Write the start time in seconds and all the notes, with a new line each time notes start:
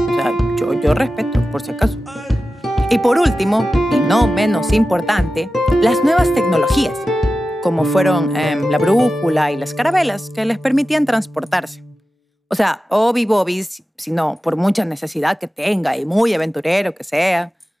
Already playing: A#2
0.08 F4
0.39 A#2, kick
0.71 D4
0.87 A#2, kick
1.20 D4
1.34 A#2, kick
1.67 D4
1.83 A2, kick
2.15 C#4
2.29 A2, kick
2.64 G4
2.77 A2, kick
3.26 A2 C#4, kick
3.59 C#4 G4
3.73 D3 F4, kick
3.92 D4
4.06 A3
4.21 D3, kick
4.53 A3
4.69 G3, kick
5.02 A#4
5.18 G3, kick
5.55 C5
5.68 D3 D4 F4, kick
5.88 C5
6.02 F4 C5
6.18 D3 F4, kick
6.38 C5
6.54 F4 C5
6.70 A2 G4, kick
6.88 C#5
7.07 G4 A4
7.23 A2, kick
7.78 D3
7.83 D4
8.43 D5
8.62 C5
8.79 A4
8.99 D5